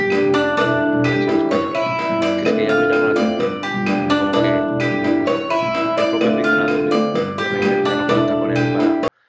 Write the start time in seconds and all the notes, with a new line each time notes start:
Already playing: G4
0.00 G1
0.10 F3 A#3 D4 G4, cowbell, claves
0.22 F1
0.34 D4
0.57 E1 D3 G3 D4 E4, cowbell
0.93 E1
1.04 G4, cowbell, claves
1.16 G#1
1.27 G3 D4 E4, cowbell
1.51 A1 C#5, muted nylon-string guitar stroke, cowbell
1.75 E4, claves
1.86 A1
1.98 E3 G3 C#4 E4, cowbell
2.10 G1
2.22 D5, cowbell
2.44 D2 D3 A3 C4 F4, cowbell, claves
2.69 F4
2.80 D2
2.93 cowbell, claves
3.04 A1
3.15 A3 C4 F4 D5, cowbell
3.38 G1, muted nylon-string guitar stroke, cowbell
3.63 G4
3.74 G1
3.86 F3 A#3 D4 G4, cowbell, claves
3.97 F1
4.10 D4
4.33 E1 D3 G3 D4 E4, cowbell
4.68 E1
4.80 G4, cowbell, claves
4.92 G1
5.03 G3 D4 E4, cowbell
5.26 A1 C#5, muted nylon-string guitar stroke, cowbell
5.50 E4, claves
5.62 A1
5.74 E3 G3 C#4 E4, cowbell
5.85 A1
5.97 D5, cowbell
6.20 D2 D3 A3 C4 F4, cowbell, claves
6.44 F4
6.56 D2
6.68 cowbell, claves
6.79 D3
6.90 A3 C4 F4 D5, cowbell
7.14 G1, muted nylon-string guitar stroke, cowbell
7.38 G4
7.50 G1
7.62 F3 A#3 D4 G4, cowbell, claves
7.73 F1
7.85 D4
8.08 E1 D3 G3 D4 E4, cowbell
8.44 E1
8.56 G4, cowbell, claves
8.68 E2
8.79 G3 D4 E4, cowbell
9.02 A1 C#5, muted nylon-string guitar stroke, cowbell